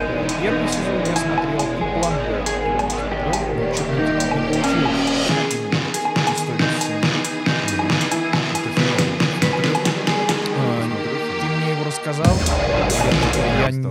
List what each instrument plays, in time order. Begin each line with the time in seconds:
Already playing: string section G#3 B3, clean electric guitar D#4
0.07 wobble bass E1, string section E3
0.29 closed hi-hat
0.51 clean electric guitar D#4
0.72 closed hi-hat
1.05 closed hi-hat
1.16 clean electric guitar E4, closed hi-hat, low woodblock
1.38 low woodblock
1.59 closed hi-hat, low woodblock
1.81 wobble bass G#1, string section D#3 B3, clean electric guitar G#4
2.03 closed hi-hat
2.46 clean electric guitar G#4, closed hi-hat
2.79 closed hi-hat, low woodblock
2.90 closed hi-hat
3.12 clean electric guitar G4
3.33 closed hi-hat, low woodblock
3.55 wobble bass D#1, string section A#3 G4
3.77 closed hi-hat
3.98 clean electric guitar D#4
4.20 closed hi-hat
4.31 low woodblock
4.42 reverse cymbal
4.53 closed hi-hat
4.64 clean electric guitar C#4, closed hi-hat, low woodblock
4.85 low woodblock
5.07 closed hi-hat, low woodblock
5.29 string section D#3 B3 G#4, clean electric guitar G#4, snare, riser
5.51 closed hi-hat
5.72 snare
5.94 clean electric guitar G#4, closed hi-hat
6.05 low woodblock
6.16 snare
6.27 closed hi-hat, low woodblock
6.38 closed hi-hat
6.59 clean electric guitar D#4, snare
6.81 closed hi-hat, low woodblock
7.03 string section E3, snare
7.25 closed hi-hat
7.46 clean electric guitar D#4, snare
7.68 closed hi-hat
7.79 low woodblock
7.90 snare
8.01 closed hi-hat
8.12 clean electric guitar E4, closed hi-hat, low woodblock
8.33 snare, low woodblock
8.55 closed hi-hat, low woodblock
8.77 string section D#3, clean electric guitar B4, snare
8.98 snare, closed hi-hat
9.20 snare
9.42 clean electric guitar B4, snare, closed hi-hat
9.53 low woodblock
9.64 snare
9.75 closed hi-hat, low woodblock
9.85 snare, closed hi-hat
10.07 clean electric guitar G#4, snare
10.29 snare, closed hi-hat, low woodblock
10.51 string section A#3 G4
12.25 wobble bass G#1, string section D#3 G#3 G#4, kick, crash, sub drop
12.46 closed hi-hat
12.68 wobble bass G#1
12.90 open hi-hat
13.01 low woodblock
13.12 wobble bass B1, snare
13.23 closed hi-hat, low woodblock
13.33 wobble bass G#1, closed hi-hat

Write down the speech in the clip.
А, Первый сезон я смотрел, и план Б тоже я смотрел. Ничего, ну, типа, не получилось а- а именно вот историю с семьей. А Ты финал смотрел? А, Посмотрел финал? Ты мне его рассказал, Мгм. и я ты- такой, ты я стал.